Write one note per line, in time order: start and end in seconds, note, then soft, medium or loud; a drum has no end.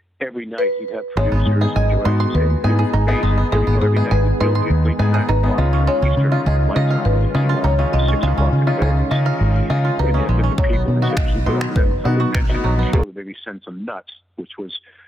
0.58 1.19 B4 medium
1.17 1.26 G#1 loud
1.17 13.04 D#3 medium
1.17 1.26 G#3 medium
1.17 10.54 G#3 medium
1.17 1.48 B3 medium
1.17 5.54 B3 medium
1.17 1.48 D#4 medium
1.17 5.54 G#4 medium
1.17 1.48 G#4 medium
1.17 1.72 C#5 loud
1.32 1.41 G#1 medium
1.32 1.41 B3 medium
1.46 1.65 G#2 medium
1.61 1.92 B3 medium
1.61 1.92 D#4 medium
1.61 1.70 G#4 medium
1.61 1.92 G#4 medium
1.76 1.95 G#1 medium
1.76 2.31 D#5 loud
1.76 1.85 G#5 medium
2.05 2.24 G#2 loud
2.05 2.46 B3 medium
2.05 2.46 D#4 medium
2.05 2.46 F#4 medium
2.05 2.14 C6 medium
2.20 2.29 C6 medium
2.35 2.54 D#2 medium
2.35 3.56 B4 loud
2.64 2.83 G#2 medium
2.64 2.95 B3 medium
2.64 2.95 D#4 medium
2.64 2.95 G#4 medium
2.64 2.73 G#5 medium
2.79 2.88 G#4 medium
2.93 3.13 G#1 medium
2.93 3.02 D#4 medium
3.08 3.39 B3 medium
3.08 3.17 B3 medium
3.08 3.39 D#4 medium
3.08 3.39 G#4 loud
3.23 3.42 G1 medium
3.23 3.32 G#3 medium
3.38 3.47 B3 medium
3.52 3.62 G#1 loud
3.52 3.61 G#3 medium
3.52 3.83 B3 medium
3.52 3.83 D#4 medium
3.52 3.80 G#4 medium
3.52 3.83 G#4 medium
3.67 3.77 G#1 loud
3.67 3.76 B3 medium
3.82 4.01 G#2 loud
3.82 3.95 G#4 medium
3.96 4.27 B3 medium
3.96 4.27 D#4 medium
3.96 4.05 G#4 medium
3.96 4.27 G#4 medium
4.11 4.30 G#1 medium
4.11 4.24 B4 medium
4.11 4.20 G#5 medium
4.40 4.60 G#2 loud
4.40 4.81 B3 medium
4.40 4.82 D#4 medium
4.40 4.82 G#4 medium
4.40 5.27 B4 medium
4.40 4.49 C6 medium
4.55 4.64 C6 medium
4.70 4.89 D#2 medium
4.99 5.18 G#2 loud
4.99 5.30 B3 medium
4.99 5.30 D#4 medium
4.99 5.30 G#4 medium
4.99 5.08 G#5 medium
5.14 5.23 G#4 medium
5.29 5.48 G#1 medium
5.29 5.38 D#4 medium
5.29 5.89 B4 medium
5.43 5.58 B3 medium
5.43 5.52 B3 medium
5.43 5.57 D#4 medium
5.43 5.58 G#4 medium
5.58 5.87 C#2 loud
5.58 5.67 G#3 medium
5.58 6.17 C#4 medium
5.58 10.54 C#4 medium
5.58 6.17 D#4 medium
5.58 10.54 F4 medium
5.58 6.17 F4 medium
5.73 5.82 C#4 medium
5.87 5.96 G#3 medium
5.87 6.48 C#5 loud
6.02 6.12 C#2 loud
6.02 6.11 C#4 medium
6.17 6.36 C#3 loud
6.31 6.62 C#4 medium
6.31 6.62 D#4 medium
6.31 6.41 F4 medium
6.31 6.62 F4 medium
6.46 6.65 C#2 loud
6.46 6.55 G#4 medium
6.46 7.07 D#5 medium
6.76 6.95 C#3 medium
6.76 7.17 C#4 medium
6.76 7.17 D#4 medium
6.76 7.17 F4 medium
6.76 6.85 D#5 medium
6.90 6.99 F5 medium
7.05 7.24 G#1 medium
7.05 7.60 B4 medium
7.34 7.54 C#3 loud
7.34 7.65 C#4 medium
7.34 7.65 D#4 medium
7.34 7.65 F4 medium
7.34 7.43 G#4 medium
7.49 7.58 F4 medium
7.64 7.83 C#2 medium
7.64 7.73 D#4 medium
7.64 7.91 C#5 medium
7.78 8.09 C#4 medium
7.78 7.88 C#4 medium
7.78 8.09 D#4 medium
7.78 8.10 F4 medium
7.93 8.13 C2 medium
7.93 8.02 G#3 medium
7.93 9.66 D#5 medium
8.08 8.17 C#4 medium
8.23 8.32 C#2 medium
8.23 8.32 G#3 medium
8.23 8.53 C#4 medium
8.23 8.54 D#4 medium
8.23 8.54 F4 medium
8.37 8.47 C#2 medium
8.37 8.46 C#4 medium
8.52 8.71 C#3 medium
8.67 8.98 C#4 medium
8.67 8.98 D#4 medium
8.67 8.76 F4 medium
8.67 8.98 F4 medium
8.82 9.01 C#2 loud
8.82 8.91 G#4 medium
9.11 9.30 C#3 medium
9.11 9.52 C#4 medium
9.11 9.52 D#4 medium
9.11 9.52 F4 loud
9.11 9.20 D#5 medium
9.26 9.35 F5 medium
9.40 9.60 G#1 medium
9.70 9.89 C#3 loud
9.70 10.00 C#4 medium
9.70 10.01 D#4 medium
9.70 10.01 F4 loud
9.70 9.79 G#4 medium
9.85 9.94 F4 medium
9.99 10.18 C#2 medium
9.99 10.08 D#4 medium
9.99 10.54 B4 medium
10.14 10.45 C#4 medium
10.14 10.23 C#4 medium
10.14 10.45 D#4 medium
10.14 10.45 G#4 medium
10.29 10.48 A#1 medium
10.29 10.38 G#3 medium
10.43 10.52 C#4 medium
10.58 10.68 B1 medium
10.58 10.67 F#3 medium
10.58 13.04 F#3 medium
10.58 10.89 B3 medium
10.58 13.04 B3 medium
10.58 10.89 D#4 medium
10.58 13.04 D#4 medium
10.58 10.89 F#4 medium
10.58 11.11 C#5 loud
10.58 kick loud
10.73 10.82 B1 medium
10.73 10.82 B3 medium
10.88 11.07 B2 medium
11.02 11.33 B3 medium
11.02 11.33 D#4 medium
11.02 11.11 F#4 medium
11.02 11.33 F#4 medium
11.10 11.17 F5 medium
11.17 11.48 B1 medium
11.17 11.72 D#5 loud
11.17 11.26 F#5 medium
11.17 finger snap loud
11.17 kick loud
11.46 11.65 B2 medium
11.46 11.87 B3 medium
11.46 11.87 D#4 medium
11.46 11.87 F#4 medium
11.46 11.55 C6 medium
11.61 11.70 C6 medium
11.61 finger snap medium
11.76 11.95 F#1 medium
11.76 12.89 B4 loud
11.76 kick loud
12.05 12.24 B2 loud
12.05 12.36 B3 medium
12.05 12.36 D#4 medium
12.05 12.36 F#4 medium
12.05 12.14 F#5 medium
12.20 12.29 F#4 medium
12.35 12.54 B1 medium
12.35 12.44 D#4 medium
12.35 finger snap loud
12.35 kick loud
12.49 12.80 B3 medium
12.49 12.58 B3 medium
12.49 12.80 D#4 medium
12.49 12.80 F#4 loud
12.64 12.83 A#1 medium
12.64 12.73 F#3 medium
12.79 12.88 B3 medium
12.93 13.03 B1 loud
12.93 13.02 F#3 medium
12.93 13.04 B3 medium
12.93 13.04 D#4 medium
12.93 13.04 F4 medium
12.93 13.04 G#4 medium
12.93 kick loud